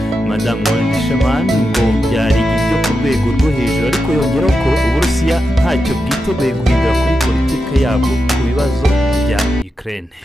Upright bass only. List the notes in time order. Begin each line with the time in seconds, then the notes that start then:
Already playing: A1
1.49 A1
1.76 B1
2.03 G1
2.31 A1
3.13 G1
3.39 A1
4.48 C2
5.85 D2
6.12 E2
6.40 B1
6.67 C2
7.49 D2
7.76 C2
8.85 B1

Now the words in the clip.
madamu wendi sheman ngo byari ibyo ku rwego rwo hejuru ariko yongeraho ko uburusiya ntacyo bwiteguye guhindura kuri politiki yabwo ku bibazo bya ukraine.